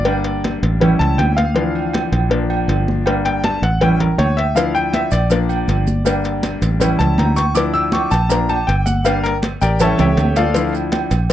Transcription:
Already playing: fingered electric bass G1, grand piano D5
0.05 grand piano G3 A#3 D4, cowbell, low agogo
0.24 cowbell, high conga
0.44 cowbell, high conga, low agogo
0.63 fingered electric bass A1, cowbell, high conga
0.80 grand piano G3 C#4 E4, cowbell, high conga, low conga, low agogo
0.99 fingered electric bass C#2, grand piano A5, cowbell, high conga
1.18 fingered electric bass D2, grand piano G5, cowbell, high conga, low agogo
1.37 grand piano F5, cowbell, high conga, low agogo
1.54 grand piano E3 F3 D4, cowbell, high conga
1.75 high conga, low agogo
1.93 cowbell, high conga, low agogo
2.12 fingered electric bass A#1, cowbell, high conga, low agogo
2.30 grand piano F3 A#3 D4, cowbell, high conga
2.50 high conga, low agogo
2.68 fingered electric bass G1, cowbell, high conga, low timbale, low agogo
2.88 high conga
3.06 grand piano G3 A#3 D4, cowbell, low agogo
3.25 grand piano G5, cowbell, high conga
3.44 grand piano A5, cowbell, high conga, low agogo
3.62 fingered electric bass A1, grand piano F#5, cowbell, high conga
3.81 grand piano G3 C#4 E4 G5, cowbell, high conga, low conga, low agogo
4.00 grand piano A#4, cowbell, high conga, low conga
4.18 fingered electric bass D2, grand piano C#5, cowbell, high conga, low agogo
4.37 grand piano E5, cowbell, low agogo
4.55 grand piano F3 D4 E4 F5, cowbell, high conga, maracas
4.75 grand piano G5, high conga, low agogo, maracas
4.93 grand piano E5, cowbell, high conga, low agogo, maracas
5.11 fingered electric bass A#1, grand piano D5, cowbell, high conga, low agogo, maracas
5.30 grand piano F3 A#3 D4, cowbell, high conga, maracas
5.49 high conga, low agogo, maracas
5.68 fingered electric bass G1, cowbell, high conga, low agogo, maracas
5.87 high conga, maracas
6.05 grand piano G3 A#3 D4, cowbell, low agogo, maracas
6.24 cowbell, high conga, maracas
6.43 cowbell, high conga, low agogo, maracas
6.62 fingered electric bass A1, cowbell, high conga, maracas
6.80 grand piano G3 C#4 E4, cowbell, high conga, low conga, low agogo, maracas
6.99 fingered electric bass C#2, grand piano A5, cowbell, high conga, low conga, maracas
7.18 fingered electric bass D2, grand piano A#5, cowbell, high conga, low agogo, maracas
7.36 grand piano C#6, cowbell, high conga, low agogo, maracas
7.54 grand piano F3 D4 E4 D6, cowbell, high conga, maracas
7.74 grand piano E6, high conga, low agogo, maracas
7.92 grand piano C#6, cowbell, high conga, low agogo, maracas
8.11 fingered electric bass A#1, grand piano A5, cowbell, high conga, low agogo, maracas
8.29 grand piano F3 A#3 D4 A#5, cowbell, high conga, maracas
8.49 grand piano A5, high conga, low agogo, maracas
8.67 fingered electric bass G1, grand piano G5, cowbell, high conga, low agogo, maracas
8.86 grand piano F#5, high conga, maracas
9.04 grand piano G3 A#3 D4 F5, cowbell, high conga, low agogo, maracas
9.23 grand piano A#4, cowbell, high conga, maracas
9.42 cowbell, high conga, low agogo, maracas
9.61 fingered electric bass A1, grand piano G4 A#4 D5 G5, cowbell, high conga, maracas
9.80 grand piano G3 C#4 E4 A4 C#5 E5 A5, cowbell, high conga, low conga, low agogo, maracas
9.98 fingered electric bass C#2, grand piano G4 C#5 E5 G5, cowbell, high conga, low conga, high timbale, maracas
10.17 fingered electric bass D2, cowbell, high conga, high timbale, low agogo, maracas
10.36 grand piano F4 A4 D5 F5, cowbell, high conga, low timbale, low agogo, maracas
10.54 grand piano F3 D4 E4, cowbell, high conga, maracas
10.73 high conga, low agogo, maracas
10.92 cowbell, high conga, low agogo, maracas
11.11 fingered electric bass A#1, cowbell, high conga, low agogo, maracas

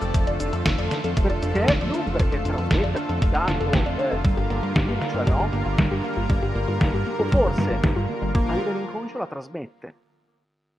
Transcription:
Already playing: analog synth pad F3 A3 C4 A4 D5
0.02 analog synth bass F1, synth arpeggio sound A4, cabasa
0.14 analog synth bass F1, analog synth pad D3 F4, synth arpeggio sound A3, kick, closed hi-hat, cabasa
0.27 analog synth bass F1, synth arpeggio sound D5, closed hi-hat
0.40 analog synth bass F1, synth arpeggio sound D4, closed hi-hat, cabasa
0.53 analog synth bass F2, synth arpeggio sound A4, closed hi-hat, cabasa
0.66 analog synth bass F1, synth arpeggio sound A3, kick, snare, closed hi-hat, cabasa
0.78 analog synth bass F2, synth arpeggio sound D5, closed hi-hat
0.91 synth arpeggio sound D4, snare, closed hi-hat, cabasa
1.04 analog synth bass F2, synth arpeggio sound A4, closed hi-hat, cabasa
1.17 analog synth bass F1, synth arpeggio sound A3, kick, closed hi-hat, cabasa
1.30 analog synth bass F1, synth arpeggio sound D5, closed hi-hat
1.42 analog synth bass F1, synth arpeggio sound D4, closed hi-hat, cabasa
1.55 analog synth bass F1, synth arpeggio sound A4, closed hi-hat, cabasa
1.68 analog synth bass F1, synth arpeggio sound A3, kick, snare, closed hi-hat, cabasa
1.81 analog synth bass F2, synth arpeggio sound D5, closed hi-hat
1.94 synth arpeggio sound D4, closed hi-hat, cabasa
2.07 analog synth bass F1, synth arpeggio sound A4, cabasa
2.19 analog synth bass F1, synth arpeggio sound A3, kick, closed hi-hat, cabasa
2.32 analog synth bass F1, synth arpeggio sound D5, closed hi-hat
2.45 analog synth bass F1, synth arpeggio sound D4, closed hi-hat, cabasa
2.58 analog synth bass F2, synth arpeggio sound A4, closed hi-hat, cabasa
2.71 analog synth bass F1, synth arpeggio sound A3, kick, snare, closed hi-hat, cabasa
2.84 analog synth bass F2, synth arpeggio sound D5, closed hi-hat
2.96 synth arpeggio sound D4, closed hi-hat, cabasa
3.09 analog synth bass F2, synth arpeggio sound A4, closed hi-hat, cabasa
3.22 analog synth bass F1, synth arpeggio sound A3, kick, closed hi-hat, cabasa
3.35 analog synth bass F1, synth arpeggio sound D5, closed hi-hat
3.47 analog synth bass F1, synth arpeggio sound D4, snare, closed hi-hat, cabasa
3.60 analog synth bass F1, synth arpeggio sound A4, closed hi-hat, cabasa
3.73 analog synth bass F1, synth arpeggio sound A3, kick, snare, closed hi-hat, cabasa
3.86 analog synth bass F2, synth arpeggio sound D5, closed hi-hat
3.99 synth arpeggio sound D4, closed hi-hat, cabasa
4.12 analog synth bass F1, synth arpeggio sound A4, cabasa
4.24 analog synth bass G1, synth arpeggio sound G3, analog synth pad G3 A#3 A#4, kick, closed hi-hat, cabasa
4.37 analog synth bass G1, synth arpeggio sound G4, closed hi-hat
4.50 analog synth bass G1, synth arpeggio sound A#3, closed hi-hat, cabasa
4.63 analog synth bass G2, synth arpeggio sound F4, closed hi-hat, cabasa
4.76 analog synth bass G1, synth arpeggio sound G3, kick, snare, closed hi-hat, cabasa
4.89 analog synth bass G2, synth arpeggio sound G4, closed hi-hat
5.01 synth arpeggio sound A#3, snare, closed hi-hat, cabasa
5.14 analog synth bass G2, synth arpeggio sound F4, closed hi-hat, cabasa
5.27 analog synth bass G1, synth arpeggio sound G3, kick, closed hi-hat, cabasa
5.40 analog synth bass G1, synth arpeggio sound G4, closed hi-hat
5.53 analog synth bass G1, synth arpeggio sound A#3, closed hi-hat, cabasa
5.65 analog synth bass G1, synth arpeggio sound F4, closed hi-hat, cabasa
5.78 analog synth bass G1, synth arpeggio sound G3, kick, snare, closed hi-hat
5.91 analog synth bass G2, synth arpeggio sound G4, closed hi-hat
6.04 synth arpeggio sound A#3, closed hi-hat, cabasa
6.17 analog synth bass G1, synth arpeggio sound F4, cabasa
6.30 analog synth bass G1, synth arpeggio sound G3, kick, closed hi-hat
6.42 analog synth bass G1, synth arpeggio sound G4, closed hi-hat, cabasa
6.55 analog synth bass G1, synth arpeggio sound A#3, closed hi-hat, cabasa
6.68 analog synth bass G2, synth arpeggio sound F4, closed hi-hat, cabasa
6.81 analog synth bass G1, synth arpeggio sound G3, kick, snare, closed hi-hat
6.94 analog synth bass G2, synth arpeggio sound G4, closed hi-hat, cabasa
7.07 synth arpeggio sound A#3, closed hi-hat, cabasa
7.19 analog synth bass G2, synth arpeggio sound F4, closed hi-hat
7.32 analog synth bass G1, synth arpeggio sound G3, kick, closed hi-hat
7.45 analog synth bass F1, synth arpeggio sound G4, closed hi-hat, cabasa
7.58 analog synth bass G2, synth arpeggio sound G3, snare, closed hi-hat, cabasa
7.71 analog synth bass G1, synth arpeggio sound F4, closed hi-hat, cabasa
7.83 analog synth bass G1, synth arpeggio sound D4, kick, snare, closed hi-hat
7.96 analog synth bass G2, synth arpeggio sound F4, closed hi-hat
8.09 synth arpeggio sound A#3, closed hi-hat, cabasa
8.22 analog synth bass G1, synth arpeggio sound G3, closed hi-hat, cabasa
8.35 analog synth bass A#1, analog synth pad D3 F3 A#3 F4 A#4, synth arpeggio sound A#3, kick

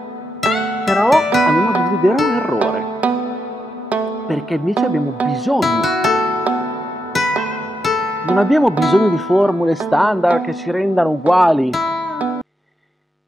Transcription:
Already playing: shamisen B3, koto B4
0.43 shamisen A3, koto F#5
0.87 koto E5
1.12 koto D5
1.32 shamisen B3, koto B4
1.75 shamisen B3
2.18 koto A4
2.61 shamisen A3
3.03 shamisen B3
3.92 shamisen A3
4.77 shamisen B3
5.20 shamisen B3
5.62 koto E4
5.83 koto F#4
6.04 shamisen A3, koto A4
6.47 shamisen B3
7.15 koto B4
7.36 shamisen A3
7.84 koto A4
8.28 shamisen B3
8.77 shamisen B3
8.82 koto E4
9.80 shamisen A3
10.30 shamisen B3
11.26 shamisen A3
11.73 koto E4
12.15 koto D4
12.21 shamisen B3

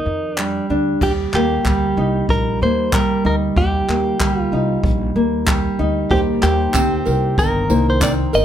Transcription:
Already playing: nylon-string guitar D#3 D#4 A#4, clean electric guitar D#4
0.06 upright bass F2
0.36 nylon-string guitar G3, clean electric guitar D4, clap
0.70 upright bass D2, nylon-string guitar D4
1.01 upright bass D#2, nylon-string guitar G4, clean electric guitar G4, kick, crash
1.33 upright bass D#2, nylon-string guitar A#3, clean electric guitar G4, clap
1.65 upright bass D2, nylon-string guitar G3, kick, clap
1.97 upright bass C2, nylon-string guitar D#4
2.29 upright bass A#1, clean electric guitar A#4, kick
2.61 upright bass D#2, nylon-string guitar A#3, clean electric guitar C5
2.93 nylon-string guitar G3, clean electric guitar A#4, kick, clap
3.25 upright bass D2, nylon-string guitar D#4, clean electric guitar A#4
3.56 upright bass D#2, clean electric guitar G4, nylon-string guitar G4, kick
3.88 upright bass D#2, nylon-string guitar A#3, clap
4.20 upright bass D2, nylon-string guitar G3, kick, clap
4.42 clean electric guitar F4
4.52 upright bass C2, nylon-string guitar D#4
4.83 upright bass A#1, kick
5.16 upright bass D#2, nylon-string guitar A#3
5.47 nylon-string guitar G3, kick, clap
5.79 upright bass D2, nylon-string guitar D#4
6.10 upright bass D#2, felt piano A#3 D#4 C5, clean electric guitar G4, nylon-string guitar G4, kick
6.42 upright bass D#2, nylon-string guitar A#3, clean electric guitar G4, clap, tambourine
6.74 upright bass D2, nylon-string guitar C4, kick, clap, tambourine
7.05 upright bass C2, nylon-string guitar A#4, tambourine
7.38 upright bass G1, nylon-string guitar D#3, clean electric guitar A#4, kick, tambourine
7.68 upright bass C2, felt piano A#3 D#4 C5, nylon-string guitar A#3, tambourine
7.90 clean electric guitar C5
8.01 nylon-string guitar C4, clean electric guitar D5, kick, clap, tambourine
8.33 upright bass G1, nylon-string guitar A#4, clean electric guitar D#5, tambourine

